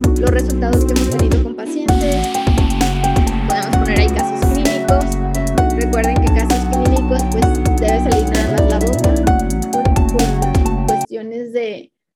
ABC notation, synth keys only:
X:1
M:4/4
L:1/16
Q:1/4=130
K:F#phr
V:1 name="Synth keys"
[B,DF]4 z2 [B,DF]3 z [B,DF]3 z [B,DE]2 | [A,CF]4 z2 [A,CF]3 z [A,CF]4 z2 | [A,CF]4 z2 [A,CF]3 z [A,CF]3 z [A,CF]2 | [B,DF]4 z2 [B,DA]3 z [B,DF]4 z2 |
[B,DF]4 z2 [B,DF]3 z [B,DF]3 z [B,DE]2 | [A,CF]4 z2 [A,CF]3 z [A,CF]4 z2 |]